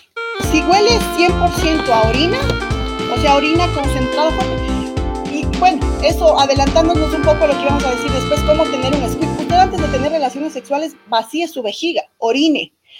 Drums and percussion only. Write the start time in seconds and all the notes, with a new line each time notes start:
0.44 kick, closed hi-hat
0.62 closed hi-hat
0.72 snare, closed hi-hat
0.90 kick, closed hi-hat
1.01 snare, clap, closed hi-hat
1.18 closed hi-hat
1.29 kick, closed hi-hat
1.47 closed hi-hat
1.57 kick, closed hi-hat
1.75 closed hi-hat
1.86 closed hi-hat
2.03 kick, closed hi-hat
2.14 snare, clap, closed hi-hat
2.32 closed hi-hat
2.42 kick, closed hi-hat
2.60 closed hi-hat
2.71 kick, closed hi-hat
2.88 closed hi-hat
2.99 snare, closed hi-hat
3.17 kick, closed hi-hat
3.27 snare, clap, closed hi-hat
3.45 closed hi-hat
3.55 kick, open hi-hat
3.73 closed hi-hat
3.84 kick, closed hi-hat
4.02 closed hi-hat
4.12 closed hi-hat
4.30 closed hi-hat
4.40 snare, clap, closed hi-hat
4.58 kick, closed hi-hat
4.68 open hi-hat
4.86 closed hi-hat
4.97 kick, closed hi-hat
5.15 closed hi-hat
5.25 snare, closed hi-hat
5.43 kick, closed hi-hat
5.53 snare, clap, closed hi-hat
5.71 closed hi-hat
5.81 kick, open hi-hat
6.00 closed hi-hat
6.10 kick, closed hi-hat
6.28 closed hi-hat
6.38 closed hi-hat
6.56 kick, closed hi-hat
6.66 snare, clap, closed hi-hat
6.85 closed hi-hat
6.95 kick, open hi-hat
7.13 closed hi-hat
7.23 kick, closed hi-hat
7.41 closed hi-hat
7.52 snare, closed hi-hat
7.69 kick, closed hi-hat
7.80 snare, clap, closed hi-hat
7.98 closed hi-hat
8.08 kick, open hi-hat
8.26 closed hi-hat
8.37 kick, closed hi-hat
8.55 closed hi-hat
8.65 closed hi-hat
8.82 closed hi-hat
8.93 snare, clap, closed hi-hat
9.11 closed hi-hat
9.21 open hi-hat
9.39 snare, closed hi-hat
9.50 kick, snare
9.78 kick, crash